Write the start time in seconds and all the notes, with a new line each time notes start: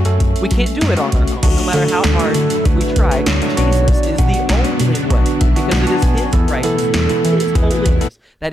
0.05 F#2 A3 C#4 A4, closed hi-hat
0.20 F#2, kick, closed hi-hat
0.36 closed hi-hat
0.51 F#3, kick, closed hi-hat
0.66 closed hi-hat
0.81 F#2, snare, closed hi-hat
0.97 A3 C#4 F#4, closed hi-hat
1.12 C#2, kick, closed hi-hat
1.27 closed hi-hat
1.43 D2 D3 F#3 A3 D4 E4 F#4, kick, closed hi-hat, crash
1.58 closed hi-hat
1.73 D3 A3 D4 F#4 A4, closed hi-hat
1.88 closed hi-hat
2.04 D2, snare, closed hi-hat
2.19 A3 D4 F#4, closed hi-hat
2.34 D3, closed hi-hat
2.50 closed hi-hat
2.65 D2 A3 D4 F#4 B4, kick, closed hi-hat
2.81 closed hi-hat
2.96 D2, kick, closed hi-hat
3.11 A3 D4 F#4, closed hi-hat
3.26 D2 C#5, snare, closed hi-hat
3.42 A3 D4 F#4, closed hi-hat
3.57 B1 D3 F#3 B3 D4 F#4, closed hi-hat
3.73 closed hi-hat
3.88 D5, kick, closed hi-hat
4.03 closed hi-hat
4.18 B2 B3 D4 F#4 F#5, kick, closed hi-hat
4.34 closed hi-hat
4.49 B1, snare, closed hi-hat
4.64 B3 D4 F#4, closed hi-hat
4.80 B2, closed hi-hat
4.95 closed hi-hat
5.10 B1 B3 D4 F#4, kick, closed hi-hat
5.26 closed hi-hat
5.41 B1 E5, kick, closed hi-hat
5.56 B3 D4 F#4, closed hi-hat
5.71 B1 F#5, snare, closed hi-hat
5.87 B3 D4 F#4 A5, closed hi-hat
6.02 B2 G#5, kick, closed hi-hat
6.18 closed hi-hat
6.33 E2 B2 E3 A3 B3 E4 A4, kick, closed hi-hat
6.48 closed hi-hat
6.63 E3 B3 E4 A4, closed hi-hat
6.78 closed hi-hat
6.94 E2, snare, closed hi-hat
7.09 B3 E4 A4, closed hi-hat
7.25 E3, closed hi-hat
7.40 closed hi-hat
7.55 E2 B3 E4 G#4 B4, kick, closed hi-hat
7.71 closed hi-hat
7.86 E2, kick, closed hi-hat
8.01 B3 E4 A4, closed hi-hat